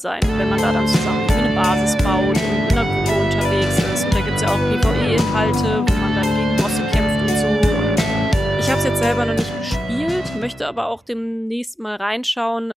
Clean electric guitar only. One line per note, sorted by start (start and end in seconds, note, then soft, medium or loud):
0.22 1.99 D3 medium
0.57 1.27 A4 medium
0.93 1.62 F#4 medium
1.28 2.33 A4 medium
1.63 2.70 F#4 medium
1.99 4.83 D4 medium
2.34 2.70 A4 medium
2.69 3.03 G3 soft
3.04 4.82 G3 medium
3.41 4.10 B4 medium
3.76 4.45 B3 medium
4.11 5.16 B4 medium
4.46 5.52 B3 medium
4.83 7.62 D4 medium
5.17 5.88 B4 medium
5.53 5.88 B3 medium
5.88 7.63 D3 medium
6.23 6.91 A4 medium
6.58 7.27 F#4 medium
6.92 7.97 A4 medium
7.28 8.33 F#4 medium
7.63 8.32 D4 medium
7.98 8.33 A4 medium
8.33 8.66 G3 medium
8.67 10.06 G3 medium
9.02 9.69 B4 medium
9.36 10.06 B3 medium
9.71 10.06 B4 medium
10.05 11.45 C3 medium
10.41 11.45 C4 medium
10.76 11.45 C5 medium
11.11 11.46 E4 medium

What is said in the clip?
sein, wenn man da dann zusammen irgendwie eine Basis baut und mit einer Gruppe unterwegs ist. Und da gibt's ja auch PvE-Inhalte, wo man dann gegen Bosse kämpft und so und ich habe es jetzt selber noch nicht gespielt, möchte aber auch demnächst mal reinschauen.